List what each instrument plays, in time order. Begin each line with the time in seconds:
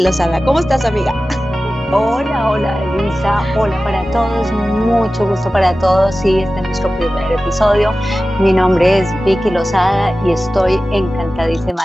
Already playing: clean electric guitar B3 C#4 F#4
0.04 analog synth bass B1, clean electric guitar D#3, analog synth pad C#5 D#5 A#5 C#6, pedal steel guitar D#5
0.42 clean electric guitar A#3
0.78 clean electric guitar F#4, pedal steel guitar B4
1.14 analog synth bass B1, clean electric guitar C#4
1.51 clean electric guitar F#4, pedal steel guitar A#4
1.88 analog synth bass C#2, clean electric guitar C#4
2.26 pedal steel guitar B4
2.60 clean electric guitar C#4
2.78 pedal steel guitar A#4
2.97 analog synth bass B1, clean electric guitar D#3, pedal steel guitar A#4, analog synth pad D#6
3.34 clean electric guitar A#3
3.70 clean electric guitar F#4, pedal steel guitar G#4
4.06 analog synth bass B1, clean electric guitar C#4
4.43 clean electric guitar F#4, pedal steel guitar F#4
4.79 analog synth bass A#1, clean electric guitar B3
4.98 clean electric guitar C#4
5.16 clean electric guitar A#3
5.52 analog synth bass E1, clean electric guitar C#4
5.89 analog synth bass F#1, clean electric guitar E3, analog synth pad C#5 F#5
6.26 clean electric guitar A#3
6.63 clean electric guitar F#4, pedal steel guitar A#4
6.99 analog synth bass F#1, clean electric guitar C#4, pedal steel guitar D#5
7.36 clean electric guitar F#4, pedal steel guitar C#5
7.72 analog synth bass G#1, clean electric guitar C#4, pedal steel guitar B4
8.08 clean electric guitar A#3, pedal steel guitar A#4
8.45 clean electric guitar C#4
8.82 analog synth bass A1, clean electric guitar E3, pedal steel guitar A4, analog synth pad B4 A5 C#6
9.19 clean electric guitar B3
9.55 clean electric guitar F#4
9.92 analog synth bass A1, clean electric guitar C#4
10.29 clean electric guitar F#4
10.65 analog synth bass G#1, clean electric guitar C#4
11.02 clean electric guitar B3
11.38 analog synth bass A1, clean electric guitar C#4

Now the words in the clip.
Lozada, ¿cómo estás, amiga? Hola, hola Elisa, hola para todos, mucho gusto para todos. Sí, este es nuestro primer episodio. Mi nombre es Vicky Lozada y estoy encantadísima